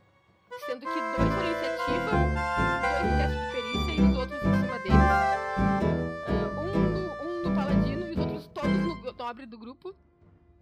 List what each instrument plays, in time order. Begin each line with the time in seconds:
0.51 bandoneon B4
0.62 bandoneon D5
0.85 bandoneon E4 C5
1.18 double bass A1, nylon-string guitar E3 B3 C4 E4, bandoneon B4 C5 E5
1.30 bandoneon B4 D5
1.66 bandoneon E5
1.78 bandoneon B4 C5 F5
1.88 double bass E1, nylon-string guitar E3 B3 C4 E4
2.11 double bass D2, nylon-string guitar D3 A3 C4 F4, bandoneon C5 G5
2.35 bandoneon C5 F5 A5
2.57 double bass A1, nylon-string guitar D3 A3 C4 F4
2.81 double bass C2, bandoneon B4 G5
3.03 double bass D2, nylon-string guitar D3 A3 B3 G4
3.27 violin section A5
3.49 violin section D6
3.72 double bass D2, nylon-string guitar D3 A3 B3 G4
3.96 double bass C2, nylon-string guitar C3 E3 G3 C4 E4
4.20 bandoneon C5
4.30 bandoneon D5
4.42 double bass G1, nylon-string guitar C3 E3 G3 C4 E4
4.53 bandoneon C5
4.62 bandoneon D5
4.68 bandoneon C5
4.89 double bass D2, nylon-string guitar D3 G3 C4 G4, bandoneon G4 C5 E5
4.99 bandoneon D5
5.10 bandoneon F5
5.21 bandoneon E5
5.32 bandoneon A4 D5
5.36 bandoneon G4
5.57 double bass A1, nylon-string guitar D3 G3 C4 G4
5.80 double bass E2, nylon-string guitar B2 D3 G#3 B3 E4
6.27 double bass B1, nylon-string guitar B2 D3 G#3 B3 E4
6.52 double bass G1
6.73 double bass A1, nylon-string guitar E3 G3 C4 E4
7.44 double bass E1, nylon-string guitar E3 G3 C4 E4
7.68 double bass A1, nylon-string guitar E3 G3 C4 E4
8.16 double bass E2, nylon-string guitar B2 D3 G#3 B3 E4
8.62 double bass A1, nylon-string guitar A2 E3 G3 C4 E4, bandoneon C5, violin section C6